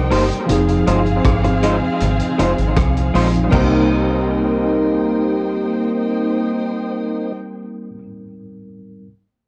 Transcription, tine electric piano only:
Already playing: G3 C4 D#4 A#4
0.46 F3 C4
0.50 D#4 G#4
3.14 F3 C4 D#4 F4
3.46 G3 C4
3.55 D#4 A#4

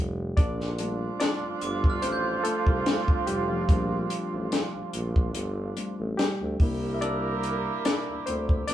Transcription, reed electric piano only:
Already playing: G3 A3 E4 G4
0.37 D4 D5
0.78 G3 A3 C4 D4
1.20 D4 D5
2.02 C4 C5
2.44 A3 A4
2.86 G3 A3 C4 D4
3.27 G3 G4
3.49 F3 F4
3.69 G3 A3 C4 D4
5.76 G3 A3 C4 D4
6.17 G3 G4
6.60 A#3 D4 E4
6.94 E5
7.01 D4 D5
7.85 D4 D5
8.26 C4 C5
8.67 D4 D5

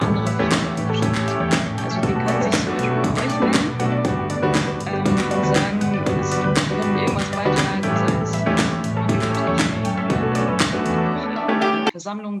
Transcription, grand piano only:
Already playing: A3 C#4 E4 G4
0.39 A3 C#4 E4 G4
1.02 A3 C#4 E4 G4
2.03 A3 B3 D4 F#4
2.66 A3 B3 D4 F#4
3.42 A3 B3 D4 F#4
3.79 A3 B3 D4 F#4
4.05 G3 B3 D4 F#4
4.42 G3 B3 D4 F#4
5.05 G3 B3 D4 F#4
6.06 G3 B3 D4 F#4
6.69 G3 B3 D4 F#4
7.45 G3 B3 D4 F#4
7.83 A3 C#4 E4 G4
8.46 A3 C#4 E4 G4
9.09 A3 C#4 E4 G4
10.10 A3 B3 D4 F#4
10.73 A3 B3 D4 F#4
11.36 A5
11.48 A3 C#4 E4 G4
11.61 G5
11.86 A3 C#4 E4 F#5

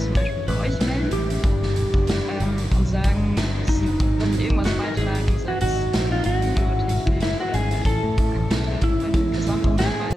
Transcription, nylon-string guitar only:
0.00 G#3 C#4 E4
0.47 A2 G#3 C#4 E4
0.79 A2 G#3 C#4 E4
0.97 G#3 C#4 E4
1.12 A2 G#3 C#4 E4
1.29 G#3 C#4 E4
1.43 G2 B3 D4
1.93 F#3 B3 D4
2.08 G2 B3 D4
2.40 G2 F#3 B3 D4
3.04 G2 F#3 B3 D4
3.36 G2 F#3 B3 D4
3.53 F#3 B3 D4
3.68 G2 F#3 B3 D4
3.86 F#3 B3 D4
4.01 G#2 F#3 C4 D#4
4.50 F#3 C4 D#4
4.64 G#2 F#3 C4 D#4
4.97 G#2 F#3 C4 D#4
5.61 G#2 F#3 C4 D#4
5.93 G#2 F#3 C4 D#4
6.09 F#3 C4 D#4
6.24 G#2 F#3 C4 D#4
6.41 F#3 C4 D#4
6.55 G#2 G#3 C#4 E4
6.88 G#2 G#3 C#4 E4
7.06 G#3 C#4 E4
7.21 G#2 G#3 C#4 E4
7.53 G#2 G#3 C#4 E4
7.71 G#3 C#4 E4
7.84 A2 C#4 E4
8.17 A2 C#4 E4
8.49 A2 G#3 C#4 E4
8.67 G#3 C#4 E4
8.82 A2 G#3 C#4 E4
9.00 G#3 C#4 E4
9.14 A2 G#3 C#4 E4
9.45 A2 G#3 C#4 E4
9.63 G#3 C#4 E4
9.77 A2 G#3 C#4 E4
10.09 A2

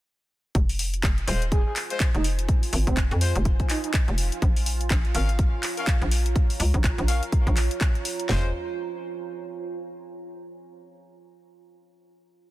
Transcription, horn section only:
1.28 G#3 F4 C5
1.90 G#3 F4 C5
3.21 G#3 F4 C5
5.15 C#4 A#4 F5
5.77 C#4 A#4 F5
7.08 C#4 A#4 F5
8.29 G#3 F4 C5

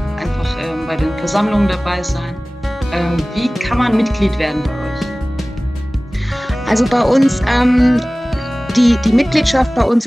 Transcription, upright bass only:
0.00 C#2
0.25 F#1
0.53 C#2
0.80 D#2
0.98 C#2
1.26 C#2
1.53 B1
1.81 C#2
2.08 B1
2.36 C#2
2.63 G#1
2.82 C#2
3.18 C#3
3.36 C#3
3.64 G#1
3.74 B1
4.19 B1
4.56 C#3
4.65 B1
5.02 C#2
5.21 C#2
5.49 G#1
5.58 C#2
5.94 C#3
6.12 G#1
6.31 C#3
6.49 C#2
6.86 C#3
7.04 C#3
7.31 G#1
7.41 B1
7.88 B1
8.24 C#3
8.33 B1
8.69 C#2
8.87 C#2
9.15 G#1
9.25 C#2
9.62 C#3
9.80 G#1

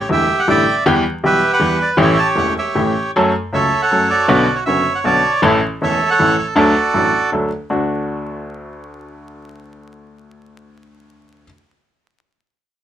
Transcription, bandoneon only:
0.00 C#5
0.12 G4 E5
0.39 F#5
0.50 D5 E5 G5
1.25 G4 B4 E5
1.53 B4 F#5
1.82 D5
2.01 G4 C#5 E5
2.19 A5
2.38 F#5
2.58 G4 C#5 E5
3.54 A4 C#5 E5
3.82 A4 C#5 F#5
4.10 F#4 D5
4.55 C#5
4.66 C#5 E5
4.95 F#5
5.05 C#5 D5 A5
5.83 A4 C#5 E5
6.10 A4 C#5 F#5
6.39 C#5
6.58 F#4 A4 D5

